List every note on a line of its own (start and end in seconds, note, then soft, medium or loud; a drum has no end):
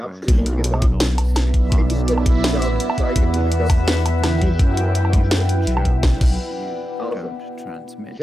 0.28 1.35 B1 loud
0.28 4.31 B3 medium
0.28 6.04 E4 medium
0.28 6.04 E5 medium
0.28 kick loud
0.28 closed hi-hat medium
0.46 closed hi-hat medium
0.64 closed hi-hat medium
0.74 6.03 B4 medium
0.74 low woodblock medium
0.82 kick loud
0.82 closed hi-hat medium
1.00 4.31 D5 medium
1.00 snare loud
1.00 closed hi-hat medium
1.18 closed hi-hat medium
1.18 low woodblock medium
1.36 1.71 B1 loud
1.36 snare medium
1.36 closed hi-hat medium
1.36 low woodblock medium
1.40 6.03 F#5 medium
1.54 kick medium
1.54 closed hi-hat soft
1.72 2.47 B1 loud
1.72 kick loud
1.72 closed hi-hat medium
1.90 closed hi-hat medium
2.08 closed hi-hat medium
2.18 low woodblock medium
2.26 kick loud
2.26 closed hi-hat medium
2.44 2.68 A#1 loud
2.44 snare loud
2.44 closed hi-hat medium
2.62 closed hi-hat medium
2.68 2.79 A1 loud
2.80 closed hi-hat medium
2.90 low woodblock medium
2.98 kick medium
2.98 closed hi-hat soft
3.16 4.22 E2 loud
3.16 6.03 E4 medium
3.16 kick loud
3.16 closed hi-hat medium
3.34 closed hi-hat medium
3.52 closed hi-hat medium
3.70 kick loud
3.70 closed hi-hat medium
3.70 low woodblock medium
3.83 6.03 G5 medium
3.88 snare loud
3.88 closed hi-hat medium
4.06 closed hi-hat medium
4.06 low woodblock medium
4.24 4.58 E2 loud
4.24 snare medium
4.24 closed hi-hat medium
4.24 low woodblock medium
4.42 kick medium
4.42 closed hi-hat soft
4.59 5.66 F#2 loud
4.59 kick loud
4.59 closed hi-hat medium
4.77 closed hi-hat medium
4.95 closed hi-hat medium
5.05 low woodblock soft
5.13 kick loud
5.13 closed hi-hat medium
5.31 snare loud
5.31 closed hi-hat medium
5.49 closed hi-hat medium
5.67 6.02 B1 loud
5.67 closed hi-hat medium
5.77 low woodblock medium
5.85 kick medium
5.85 closed hi-hat soft
6.03 6.14 B1 loud
6.03 7.43 B3 medium
6.03 kick loud
6.03 snare medium
6.09 7.43 B4 medium
6.14 7.43 D5 medium
6.20 6.38 B1 loud
6.20 7.43 F#5 medium
6.20 kick loud
6.20 crash medium